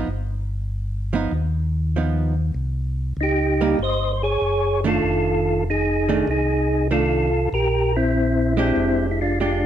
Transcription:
0.07 G1
1.13 F3 B3 D#4
1.31 D#2
1.96 F3 B3 D#4
2.54 C2
3.17 C#2 D#4
3.23 G4
3.61 G3 A#3 D#4
3.79 G1 C5
3.84 D#5
4.13 C5
4.23 G#4 C#5
4.42 F#1
4.84 D#3 A3 D4 F4 A4
5.03 F1
5.70 D#4 G#4
6.09 D#3 A3 D4
6.28 C2 D#4 G#4
6.91 D#3 A3 D4 F4 A4
7.53 A#1 G4 A#4
7.96 C4 E4
8.57 G#3 C4 D4 E4 G4
8.76 F1
9.11 E4
9.21 D4 F4
9.40 G#3 D4 F4 G4

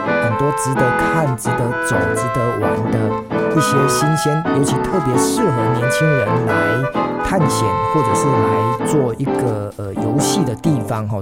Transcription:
0.00 D#2
0.05 E2 E3 G#3 B3 E4 G#4 B4 D5
0.30 A4 C5
0.75 B1 B2 E3 G#3 B3 E4 G#4 B4
0.98 E2 E3 G#3 B3 E4 G#4
1.23 F4 A4
1.45 B1 B2 E3 G#3 B3 E4 G#4 B4
1.70 E4 B4
1.91 A1 A2 E3 A3 B3 E4 A4
2.16 C5 E5
2.61 E1 E2 E3 A3 B3 E4 A4 B4 D5
2.84 A1 A2 E3 A3 B3 E4 A4
3.09 A4 C5
3.30 E1 E2 E3 A3 B3 E4 A4 B4 D5
3.56 G#1 B4 D#5
3.65 A1
3.71 A#1
3.75 B1 B2 D#3 A3 B3 D#4 F#4 A4
4.00 E5 G#5
4.44 F#1 F#2 D#3 A3 B3 D#4 F#4 A4 D#5 F#5
4.67 B1 B2 D#3 A3 B3 D#4 F#4 A4
4.91 E4 G#4
5.12 F#1 F#2 D#3 A3 B3 D#4 F#4 A4
5.36 E4 A4
5.57 E2 E3 A3 C4 E4 A4
5.81 B4 D5
6.25 E2 E3 A3 C4 E4 A4 C5
6.48 E2 E3 B3 D4 E4 G#4 B4 E5
6.83 B4 D5
6.94 B1 B2 E3 B3 D4 E4 G#4 C5
7.18 G#4 B4
7.24 F#1
7.29 G1
7.35 G#1
7.40 A1 A2 E3 B3 C4 A4 C5
8.08 E1 E2 E3 B3 C4 A4
8.32 A1 A2 E3 B3 C4 A4
8.78 E1 E2 E3 B3 C4 A4
9.26 C2 C3 D3 G3 C4 D4 G4
9.95 G1 G2 D3 G3 C4 D4 G4
10.18 C2 C3 D3 G3 C4 D4 G4
10.64 G1 G2 D3 G3 C4 D4 G4

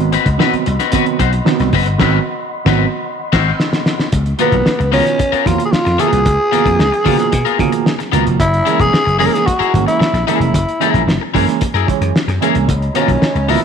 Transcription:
Already playing: G#1 D#5 F#5 B5 C6
0.00 closed hi-hat
0.13 C4 F#4 B4, closed hi-hat
0.26 C#2, kick, closed hi-hat
0.37 C3 D#3 F#3 B3 C4 F#4 B4, snare
0.54 muted slap bass stroke, closed hi-hat
0.66 C2, muted clean electric guitar stroke, closed hi-hat
0.79 C4 F#4 B4, snare, closed hi-hat
0.91 C3 D#3 F#3 B3 C4 F#4 B4, kick, closed hi-hat
1.06 muted clean electric guitar stroke, closed hi-hat
1.19 B1 C4 F#4 C5, kick, closed hi-hat
1.33 muted clean electric guitar stroke, closed hi-hat
1.44 C3 D#3 F#3 B3, muted clean electric guitar stroke, snare
1.60 C2, muted clean electric guitar stroke, snare, closed hi-hat
1.73 F#1 C4 F#4 B4, kick, open hi-hat
1.86 G1, muted clean electric guitar stroke, closed hi-hat
1.98 G#1 C3 D#3 F#3 B3 C4 F#4 B4, kick, snare, crash
2.65 G#1 C3 D#3 F#3 B3 C4 F#4 B4, kick, snare
3.32 G#1 C4 F#4 C5, kick, snare, crash
3.60 snare
3.73 snare
3.86 snare
4.00 snare
4.12 C#2, kick, closed hi-hat
4.26 closed hi-hat
4.38 B2 D#3 F3 A#3 B3 F4 A#4, closed hi-hat
4.52 B1, kick, closed hi-hat
4.66 muted clean electric guitar stroke, snare
4.79 C#2, muted clean electric guitar stroke, closed hi-hat
4.91 B2 D#3 F3 B3 C#4 F4 A#4, open hi-hat
5.06 muted clean electric guitar stroke, snare, closed hi-hat
5.18 muted clean electric guitar stroke, kick, closed hi-hat
5.32 B3 F4 A#4, muted slap bass stroke, closed hi-hat
5.45 E2 B2 D#3 F3 A#3 F4, kick, closed hi-hat
5.58 muted clean electric guitar stroke, closed hi-hat
5.65 G#4
5.72 F4, muted slap bass stroke, snare
5.85 F2, muted clean electric guitar stroke, snare, closed hi-hat
5.97 B2 D#3 F3 A#3 B3 F4 G#4 A#4, closed hi-hat
6.12 C2, muted clean electric guitar stroke, closed hi-hat
6.26 C#2, kick, closed hi-hat
6.51 B2 D#3 F3 A#3 B3 F4 A#4, closed hi-hat
6.66 F2, kick, closed hi-hat
6.79 C#2, muted clean electric guitar stroke, snare
6.92 muted clean electric guitar stroke, closed hi-hat
7.05 B2 C#3 D#3 F3 A#3 B3 F4 A#4, kick, open hi-hat
7.18 muted clean electric guitar stroke, snare, closed hi-hat
7.32 B2, muted clean electric guitar stroke, kick, closed hi-hat
7.45 B3 F4 A#4, closed hi-hat
7.58 B2 C#3 D#3 F3 A#3, muted clean electric guitar stroke, kick, closed hi-hat
7.72 muted clean electric guitar stroke, closed hi-hat
7.86 snare
7.99 muted clean electric guitar stroke, snare, closed hi-hat
8.12 C#2 B2 D#3 F3 A#3 B3 F4 A#4, closed hi-hat
8.26 F1, muted clean electric guitar stroke, closed hi-hat
8.40 F#1 E4, kick, closed hi-hat
8.54 closed hi-hat
8.65 C#3 E3 G#3 A#3 E4 G#4 A#4, closed hi-hat
8.80 E1 G#4, kick, closed hi-hat
8.93 muted clean electric guitar stroke, muted slap bass stroke, snare
9.05 F#1, muted clean electric guitar stroke, closed hi-hat
9.19 C#3 E3 G#3 A#3 E4 G#4 A#4, open hi-hat
9.27 A#4
9.32 G#4, muted clean electric guitar stroke, snare, closed hi-hat
9.46 F#4, muted clean electric guitar stroke, kick, closed hi-hat
9.59 E4 G#4 A#4, muted slap bass stroke, closed hi-hat
9.73 G#1 C#3 E3 G#3 A#3, muted clean electric guitar stroke, kick, closed hi-hat
9.87 E4, muted clean electric guitar stroke, closed hi-hat
10.00 muted clean electric guitar stroke, muted slap bass stroke, snare
10.13 A#1, muted clean electric guitar stroke, snare, closed hi-hat
10.26 C#3 E3 G#3 A#3 E4 G#4 A#4, closed hi-hat
10.40 F1, muted clean electric guitar stroke, closed hi-hat
10.54 F#1, kick, closed hi-hat
10.69 closed hi-hat
10.79 C#3 E3 G#3 A#3 E4 G#4 A#4, closed hi-hat
10.94 A#1, kick, closed hi-hat
11.07 F#1, muted clean electric guitar stroke, snare
11.21 muted clean electric guitar stroke
11.34 F#2 C#3 E3 G#3 A#3 E4 G#4 A#4, kick, open hi-hat
11.48 muted clean electric guitar stroke, snare, closed hi-hat
11.61 muted clean electric guitar stroke, kick, closed hi-hat
11.74 F#2 E4 G#4 A#4, closed hi-hat
11.86 C#3 E3 G#3 C#4, muted clean electric guitar stroke, kick, closed hi-hat
12.01 F#2, muted clean electric guitar stroke, closed hi-hat
12.16 snare
12.28 F#2, muted clean electric guitar stroke, snare, closed hi-hat
12.40 C#3 E3 G#3 A#3 E4 G#4 A#4, closed hi-hat
12.55 C2, muted clean electric guitar stroke, closed hi-hat
12.67 C#2 C#5 D#5 A#5 B5, kick, closed hi-hat
12.82 closed hi-hat
12.93 B2 D#3 F3 A#3 B3 C#4 F4 A#4, closed hi-hat
13.08 B1, kick, closed hi-hat
13.22 muted slap bass stroke, muted clean electric guitar stroke, snare
13.35 C#2, muted clean electric guitar stroke, closed hi-hat
13.47 B2 D#3 F3 A#3 B3 E4 F4 A#4, open hi-hat
13.61 muted clean electric guitar stroke, snare

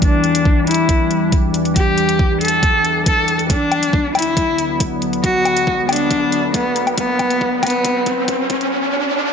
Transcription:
Already playing: E2 E3 G3 D4
0.02 D4, kick, closed hi-hat
0.24 closed hi-hat
0.35 closed hi-hat
0.45 kick
0.67 E4, closed hi-hat
0.71 closed hi-hat
0.74 closed hi-hat
0.89 kick, closed hi-hat
1.11 closed hi-hat
1.32 kick, closed hi-hat
1.54 closed hi-hat
1.65 closed hi-hat
1.76 G4, kick, closed hi-hat
1.98 closed hi-hat
2.09 closed hi-hat
2.19 kick
2.41 A4, closed hi-hat
2.45 closed hi-hat
2.48 closed hi-hat
2.63 kick, closed hi-hat
2.85 closed hi-hat
3.06 A4, kick, closed hi-hat
3.28 closed hi-hat
3.39 closed hi-hat
3.50 D2 D3 F#3 B3 D4, kick, closed hi-hat, riser
3.72 closed hi-hat, low woodblock
3.83 closed hi-hat
3.93 kick
4.15 E4, closed hi-hat, low woodblock
4.19 closed hi-hat
4.22 closed hi-hat
4.37 kick, closed hi-hat
4.58 closed hi-hat
4.80 kick, closed hi-hat
5.02 closed hi-hat
5.13 closed hi-hat
5.24 F#4, kick, closed hi-hat
5.45 closed hi-hat, low woodblock
5.57 closed hi-hat
5.67 kick
5.89 D4, closed hi-hat, low woodblock
5.93 closed hi-hat
5.96 closed hi-hat
6.11 kick, closed hi-hat
6.32 closed hi-hat
6.54 B3, kick, closed hi-hat
6.76 closed hi-hat
6.87 closed hi-hat, low woodblock
6.98 B3, kick, closed hi-hat
7.19 kick, closed hi-hat, low woodblock
7.30 closed hi-hat
7.41 kick
7.63 B3, kick, closed hi-hat, low woodblock
7.67 closed hi-hat
7.70 closed hi-hat
7.85 kick, closed hi-hat
8.06 kick, closed hi-hat
8.28 kick, closed hi-hat
8.50 kick, closed hi-hat
8.61 closed hi-hat

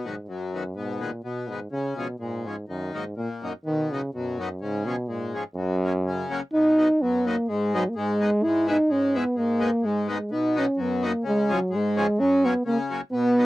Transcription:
Already playing: B2
0.05 G#2 D#3 F#3 B3
0.22 G#2
0.28 F#2
0.54 D#3 F#3 B3
0.75 G#2 B2
1.00 A#2 D#3 G#3 B3
1.24 B2
1.49 G#2 D#3 G#3 B3
1.71 C#3
1.96 B2 F3 G#3 C#4
2.20 G#2 A#2
2.46 G#2 F3 G#3 C#4
2.68 F#2 D#3
2.94 G#2 F#3 A#3 D#4
3.17 A#2
3.42 F#2 F#3 A#3 D#4
3.65 B2 D#3
3.91 C#3 F#3 B3 D#4
4.14 F#2 B2
4.39 F#2 F#3 B3 D#4
4.61 G#2 C#3
4.86 B2 F3 G#3 C#4
5.08 G#2 A#2
5.34 F3 G#3 C#4
5.55 F#2
5.83 F#3 A#3 C#4
6.06 C#3
6.30 F#3 A#3 C#4
6.53 B2 D#4
6.77 F#3 B3 D#4
7.01 F#2 B3
7.26 F#3 A#3 B3 D#4
7.48 G#2 G#3
7.74 F#3 G#3 B3 D#4
7.89 A#3
7.95 G#2 G#3
8.20 G#3 B3 D#4
8.43 G#2 E4
8.67 G#3 B3 D#4 E4
8.89 G#2 C#4
9.14 G#3 B3 E4
9.35 G#2 A#3
9.60 G#3 B3 D#4
9.82 G#2 G#3
10.08 G#3 B3 D#4
10.31 B2 D#4
10.55 F#3 B3 C#4 D#4
10.77 F#2
10.81 B3
11.02 F#3 A#3 B3 D#4
11.24 C#3 G#3
11.49 F3 G#3 C#4
11.53 F#3
11.70 G#2
11.75 G#3
11.96 F3 G#3 C#4
12.18 F#2 C#4
12.43 F#3 A#3 B3 C#4
12.65 C#3 A#3
12.90 F#3 A#3 C#4
13.12 B2 B3
13.38 F#3 B3 D#4

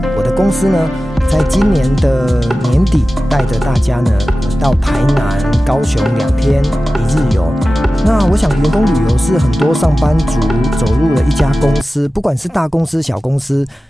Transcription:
Already playing: D1 D3 F3 A3 C4 E4 F4
0.03 C4
0.28 swell
1.17 D1 D3 A3 C4 F4, kick, sub drop
1.31 closed hi-hat
1.40 cross-stick, cabasa
1.53 cross-stick, closed hi-hat
1.61 cross-stick
1.75 closed hi-hat
1.84 cabasa
1.98 kick, closed hi-hat
2.28 kick, cabasa
2.42 closed hi-hat
2.51 cross-stick
2.64 cross-stick, closed hi-hat
2.73 A1, cabasa
2.87 closed hi-hat
2.95 D1, kick
3.09 closed hi-hat
3.17 cross-stick, cabasa
3.31 cross-stick, closed hi-hat
3.39 cross-stick
3.53 closed hi-hat
3.62 cross-stick, cabasa
3.75 kick, closed hi-hat
4.06 kick, cross-stick, cabasa
4.20 closed hi-hat
4.28 D1, cross-stick
4.42 closed hi-hat
4.51 cabasa
4.64 closed hi-hat
4.73 D1, kick
4.87 D4, closed hi-hat
4.95 cross-stick, cabasa
5.09 cross-stick, closed hi-hat
5.17 cross-stick
5.31 closed hi-hat
5.39 cabasa
5.44 D4
5.53 kick, closed hi-hat
5.84 kick, cabasa
5.97 C4, closed hi-hat
6.06 cross-stick
6.20 cross-stick, closed hi-hat
6.28 A1, cabasa
6.42 closed hi-hat
6.50 D1, kick
6.64 closed hi-hat
6.73 cross-stick, cabasa
6.86 cross-stick, closed hi-hat
6.95 cross-stick
7.09 closed hi-hat
7.17 cross-stick, cabasa
7.31 kick, closed hi-hat
7.61 kick, cross-stick, cabasa
7.65 A3
7.70 C4
7.76 D4, closed hi-hat
7.84 F1, cross-stick
7.97 D1, closed hi-hat
8.06 G1, cabasa
8.20 closed hi-hat
8.28 D1 A3 E4, kick
8.42 closed hi-hat
8.51 cross-stick, cabasa
8.64 cross-stick, closed hi-hat
8.73 cross-stick
8.83 E3, closed hi-hat
8.95 cabasa
9.09 kick, closed hi-hat
9.39 kick, cabasa
9.53 closed hi-hat
9.62 cross-stick
9.75 cross-stick, closed hi-hat
9.84 A1, cabasa
9.97 closed hi-hat
10.06 D1, kick
10.20 closed hi-hat
10.28 cross-stick, cabasa
10.42 cross-stick, closed hi-hat
10.50 cross-stick
10.64 closed hi-hat
10.73 cross-stick, cabasa
10.86 kick, closed hi-hat
11.17 kick, cross-stick, cabasa
11.31 closed hi-hat
11.39 D1, cross-stick
11.53 closed hi-hat
11.61 cabasa
11.76 closed hi-hat

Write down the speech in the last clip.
我的公司呢，在今年的年底带着大家呢，呃，到台南、高雄两天一日游。那我想，员工旅游是很多上班族走入了一家公司，不管是大公司、小公司。